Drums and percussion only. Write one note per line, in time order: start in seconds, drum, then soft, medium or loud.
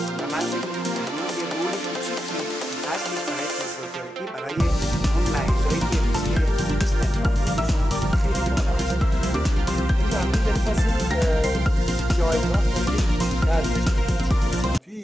0.08 closed hi-hat medium
0.19 kick loud
0.19 closed hi-hat medium
0.30 open hi-hat medium
0.41 open hi-hat loud
0.52 closed hi-hat soft
0.63 kick loud
0.63 closed hi-hat medium
0.74 closed hi-hat soft
0.85 open hi-hat loud
0.96 closed hi-hat medium
1.07 kick loud
1.07 closed hi-hat medium
1.18 closed hi-hat soft
1.29 kick loud
1.29 open hi-hat loud
1.40 closed hi-hat medium
1.51 kick loud
1.51 closed hi-hat medium
1.62 closed hi-hat soft
1.73 kick loud
1.73 open hi-hat loud
1.84 closed hi-hat medium
1.95 kick loud
1.95 closed hi-hat medium
2.06 closed hi-hat soft
2.17 kick loud
2.17 open hi-hat loud
2.28 closed hi-hat medium
2.39 kick loud
2.39 closed hi-hat medium
2.50 closed hi-hat soft
2.61 kick loud
2.61 open hi-hat loud
2.73 closed hi-hat medium
2.84 kick loud
2.84 closed hi-hat medium
2.95 kick medium
2.95 closed hi-hat soft
3.06 kick loud
3.06 open hi-hat loud
3.17 kick medium
3.17 closed hi-hat medium
3.28 kick loud
3.28 closed hi-hat medium
3.39 kick medium
3.39 closed hi-hat soft
3.50 kick loud
3.50 open hi-hat loud
3.61 kick medium
3.61 closed hi-hat medium
4.60 kick loud
4.60 closed hi-hat medium
4.60 crash loud
4.71 closed hi-hat soft
4.82 open hi-hat loud
4.93 closed hi-hat medium
5.04 kick loud
5.04 snare loud
5.04 closed hi-hat medium
5.15 closed hi-hat soft
5.26 open hi-hat loud
5.37 closed hi-hat medium
5.48 kick loud
5.48 closed hi-hat medium
5.59 closed hi-hat soft
5.70 open hi-hat loud
5.81 closed hi-hat medium
5.92 kick loud
5.92 snare loud
5.92 closed hi-hat medium
6.03 closed hi-hat soft
6.14 open hi-hat loud
6.25 closed hi-hat medium
6.36 kick loud
6.36 closed hi-hat medium
6.48 closed hi-hat soft
6.58 open hi-hat loud
6.69 closed hi-hat medium
6.81 kick loud
6.81 snare loud
6.81 closed hi-hat medium
6.92 closed hi-hat soft
7.03 kick medium
7.03 open hi-hat loud
7.14 closed hi-hat medium
7.25 kick loud
7.25 closed hi-hat medium
7.36 open hi-hat medium
7.47 open hi-hat loud
7.58 closed hi-hat medium
7.69 kick loud
7.69 snare loud
7.69 closed hi-hat medium
7.80 closed hi-hat soft
7.91 open hi-hat loud
8.02 closed hi-hat medium
8.13 kick loud
8.13 closed hi-hat medium
8.24 closed hi-hat soft
8.35 open hi-hat loud
8.46 closed hi-hat soft
8.57 kick loud
8.57 snare loud
8.57 closed hi-hat medium
8.68 closed hi-hat soft
8.79 open hi-hat loud
8.90 closed hi-hat medium
9.01 kick loud
9.01 closed hi-hat medium
9.12 closed hi-hat soft
9.23 open hi-hat loud
9.34 closed hi-hat medium
9.45 kick loud
9.45 snare loud
9.45 closed hi-hat medium
9.56 closed hi-hat soft
9.67 open hi-hat loud
9.78 closed hi-hat medium
9.89 kick loud
9.89 closed hi-hat medium
10.00 closed hi-hat soft
10.11 open hi-hat loud
10.23 closed hi-hat soft
10.34 kick loud
10.34 snare loud
10.34 closed hi-hat medium
10.45 closed hi-hat soft
10.56 kick medium
10.56 open hi-hat loud
10.67 closed hi-hat medium
10.78 kick loud
10.78 closed hi-hat medium
10.89 open hi-hat medium
11.00 open hi-hat loud
11.11 closed hi-hat soft
11.22 kick loud
11.22 snare loud
11.22 closed hi-hat soft
11.33 closed hi-hat soft
11.44 open hi-hat loud
11.55 closed hi-hat medium
11.66 kick loud
11.66 closed hi-hat soft
11.77 closed hi-hat soft
11.88 open hi-hat loud
11.99 closed hi-hat medium
12.10 kick loud
12.10 snare loud
12.10 closed hi-hat medium
12.21 closed hi-hat soft
12.32 open hi-hat loud
12.43 closed hi-hat medium
12.54 kick loud
12.54 closed hi-hat medium
12.65 closed hi-hat soft
12.76 open hi-hat loud
12.87 closed hi-hat soft
12.98 kick loud
12.98 snare loud
12.98 closed hi-hat medium
13.09 closed hi-hat soft
13.20 open hi-hat loud
13.31 closed hi-hat soft
13.42 kick loud
13.42 closed hi-hat medium
13.53 closed hi-hat soft
13.64 open hi-hat loud
13.75 closed hi-hat medium
13.86 kick loud
13.86 snare loud
13.86 closed hi-hat medium
13.98 closed hi-hat soft
14.09 kick medium
14.09 open hi-hat loud
14.20 closed hi-hat medium
14.31 kick loud
14.31 closed hi-hat medium
14.42 open hi-hat medium
14.53 open hi-hat loud
14.64 closed hi-hat medium
14.75 kick loud
14.75 snare loud
14.75 closed hi-hat medium